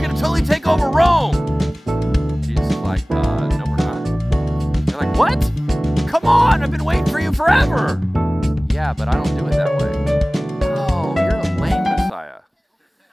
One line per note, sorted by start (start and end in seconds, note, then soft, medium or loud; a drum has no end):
0.00 0.52 D2 medium
0.00 0.41 B2 medium
0.00 0.41 E3 medium
0.00 0.42 A3 medium
0.00 0.42 D4 medium
0.00 0.42 F#4 medium
0.11 ride medium
0.23 hi-hat pedal medium
0.38 kick medium
0.38 ride medium
0.50 snare loud
0.50 ride medium
0.65 0.76 F#2 medium
0.65 1.09 B2 medium
0.65 1.09 E3 medium
0.65 1.09 A3 medium
0.65 1.10 D4 medium
0.65 1.10 F#4 loud
0.65 ride medium
0.78 muted fretless electric bass stroke soft
0.78 kick medium
0.78 hi-hat pedal medium
0.93 1.03 D2 medium
0.93 ride medium
1.05 1.17 A1 medium
1.05 kick medium
1.05 ride medium
1.20 1.42 D3 medium
1.20 ride medium
1.32 1.68 B2 medium
1.32 1.69 E3 medium
1.32 1.69 A3 medium
1.32 1.69 D4 medium
1.32 1.69 A4 medium
1.32 kick medium
1.32 hi-hat pedal medium
1.47 1.70 D2 medium
1.47 ride medium
1.60 snare loud
1.60 ride medium
1.75 muted fretless electric bass stroke soft
1.75 snare soft
1.75 ride medium
1.87 2.14 A1 medium
1.87 2.32 B2 medium
1.87 2.32 E3 medium
1.87 2.33 A3 medium
1.87 2.33 D4 medium
1.87 2.33 A4 medium
1.87 hi-hat pedal medium
2.02 ride medium
2.14 2.71 D2 medium
2.14 kick loud
2.14 ride medium
2.29 ride medium
2.42 hi-hat pedal medium
2.55 2.91 B2 medium
2.55 2.91 E3 medium
2.55 2.91 A3 medium
2.55 2.92 D4 medium
2.55 2.92 F#4 medium
2.55 kick medium
2.55 ride medium
2.70 snare loud
2.70 ride medium
2.84 2.94 F#2 medium
2.84 snare soft
2.84 ride medium
2.97 kick medium
2.97 hi-hat pedal medium
3.10 3.21 D2 medium
3.10 3.54 B2 medium
3.10 3.54 E3 medium
3.10 3.55 A3 medium
3.10 3.55 D4 medium
3.10 3.55 E4 medium
3.10 ride medium
3.23 3.35 A1 medium
3.23 kick medium
3.23 ride medium
3.38 3.60 D3 medium
3.38 ride medium
3.50 3.76 A5 medium
3.50 kick medium
3.50 hi-hat pedal medium
3.65 3.87 D2 medium
3.65 ride medium
3.77 4.14 B2 medium
3.77 4.14 E3 medium
3.77 4.14 A3 medium
3.77 4.14 D4 medium
3.77 4.15 F#4 medium
3.77 4.04 F#5 medium
3.77 snare loud
3.77 ride medium
3.93 muted fretless electric bass stroke soft
3.93 snare soft
3.93 ride medium
4.05 4.32 A1 medium
4.05 4.30 D5 medium
4.05 hi-hat pedal medium
4.20 ride medium
4.31 4.89 D2 medium
4.31 4.77 B2 medium
4.31 4.77 E3 medium
4.31 4.78 A3 medium
4.31 4.78 D4 medium
4.31 4.78 F#4 medium
4.31 kick loud
4.31 ride medium
4.47 ride medium
4.60 hi-hat pedal medium
4.74 kick medium
4.74 snare soft
4.74 ride medium
4.87 snare loud
4.87 ride medium
5.00 5.12 F#2 loud
5.00 5.45 B2 medium
5.00 5.45 E3 medium
5.00 5.45 A3 medium
5.00 5.45 D4 medium
5.00 5.46 F#4 loud
5.00 ride medium
5.14 kick medium
5.14 snare soft
5.14 hi-hat pedal medium
5.29 5.39 D2 medium
5.29 ride medium
5.42 5.54 A1 medium
5.42 kick medium
5.42 ride medium
5.56 5.78 D3 medium
5.56 ride medium
5.68 6.05 B2 medium
5.68 6.05 E3 medium
5.68 6.05 A3 medium
5.68 6.05 D4 medium
5.68 6.05 F#4 medium
5.68 kick medium
5.68 hi-hat pedal medium
5.83 6.06 D2 medium
5.83 snare soft
5.83 ride medium
5.96 snare loud
5.96 ride medium
6.12 snare soft
6.12 ride medium
6.22 6.51 A1 medium
6.22 6.68 B2 medium
6.22 6.69 E3 medium
6.22 6.69 A3 medium
6.22 6.69 D4 medium
6.22 6.69 F#4 medium
6.22 hi-hat pedal medium
6.39 ride medium
6.51 7.07 D2 medium
6.51 kick loud
6.51 ride medium
6.66 ride medium
6.78 hi-hat pedal medium
6.92 7.27 B2 medium
6.92 7.27 E3 medium
6.92 7.28 A3 medium
6.92 7.28 D4 medium
6.92 7.28 F#4 medium
6.92 kick medium
6.92 snare soft
6.92 ride medium
7.06 snare loud
7.06 ride medium
7.21 7.31 F#2 medium
7.21 snare soft
7.21 ride medium
7.33 kick medium
7.33 hi-hat pedal medium
7.47 7.58 D2 medium
7.47 7.91 B2 medium
7.47 7.91 E3 medium
7.47 7.91 A3 medium
7.47 7.92 D4 medium
7.47 7.92 F#4 loud
7.47 ride medium
7.61 7.72 A1 medium
7.61 kick medium
7.61 snare medium
7.75 7.85 D3 medium
7.75 snare medium
7.87 8.12 F#2 medium
7.87 hi-hat pedal medium
8.02 high tom medium
8.14 8.40 E2 medium
8.14 8.51 B2 medium
8.14 8.51 E3 medium
8.14 8.51 A3 medium
8.14 8.51 D4 medium
8.14 8.52 A4 medium
8.14 mid tom medium
8.43 8.67 D2 medium
8.43 floor tom medium
8.43 hi-hat pedal medium
8.57 floor tom medium
8.70 8.92 D2 medium
8.70 kick loud
8.70 hi-hat pedal medium
8.70 ride medium
8.85 ride medium
8.97 9.19 D2 medium
8.97 snare soft
8.97 hi-hat pedal medium
9.11 9.55 B2 medium
9.11 9.55 E3 medium
9.11 9.56 A3 medium
9.11 9.56 D4 medium
9.11 9.56 F#4 medium
9.11 kick medium
9.11 ride medium
9.24 9.36 D2 medium
9.24 snare medium
9.24 hi-hat pedal medium
9.24 ride medium
9.39 9.81 D3 medium
9.39 ride medium
9.51 9.65 D3 medium
9.51 9.65 D5 medium
9.51 kick medium
9.51 hi-hat pedal medium
9.65 10.04 C#3 medium
9.65 10.07 C#5 medium
9.65 ride medium
9.79 9.91 C#2 medium
9.79 10.15 B2 medium
9.79 10.15 E3 medium
9.79 10.15 A3 medium
9.79 10.16 D4 medium
9.79 10.16 A4 medium
9.79 hi-hat pedal medium
9.79 ride medium
9.93 10.16 C#2 medium
9.93 ride medium
10.06 10.58 D3 medium
10.06 10.63 D5 medium
10.06 snare soft
10.06 hi-hat pedal medium
10.21 kick medium
10.21 ride medium
10.33 10.79 B2 medium
10.33 10.79 E3 medium
10.33 10.79 A3 medium
10.33 10.79 D4 medium
10.33 10.80 F#4 medium
10.33 snare medium
10.33 hi-hat pedal medium
10.33 ride medium
10.49 ride medium
10.61 11.12 C#3 medium
10.61 11.17 C#5 medium
10.61 kick medium
10.61 hi-hat pedal medium
10.76 ride medium
10.88 11.00 F#2 medium
10.88 kick medium
10.88 hi-hat pedal medium
10.88 ride medium
11.02 11.37 E3 medium
11.02 11.37 G3 medium
11.02 11.38 A#3 medium
11.02 11.38 C#4 medium
11.02 11.38 F#4 medium
11.02 ride medium
11.16 11.28 F#2 medium
11.16 11.67 E3 medium
11.16 11.67 E5 medium
11.16 snare soft
11.16 hi-hat pedal medium
11.30 kick medium
11.30 ride medium
11.43 11.59 F#2 medium
11.43 snare loud
11.43 hi-hat pedal medium
11.43 ride medium
11.56 11.68 C#2 medium
11.56 12.00 E3 medium
11.56 12.01 G3 medium
11.56 12.01 A#3 medium
11.56 12.01 C#4 medium
11.56 12.02 E4 medium
11.56 ride medium
11.70 11.85 F#3 medium
11.70 11.86 F#5 medium
11.70 kick medium
11.70 hi-hat pedal medium
11.85 11.91 G3 medium
11.85 11.91 G5 medium
11.85 muted fretless electric bass stroke soft
11.85 ride medium
11.91 11.98 F#3 medium
11.91 11.98 F#5 medium
11.97 12.09 F#3 medium
11.97 12.10 G3 medium
11.97 12.10 G5 medium
11.97 kick medium
11.97 hi-hat pedal medium
11.97 ride medium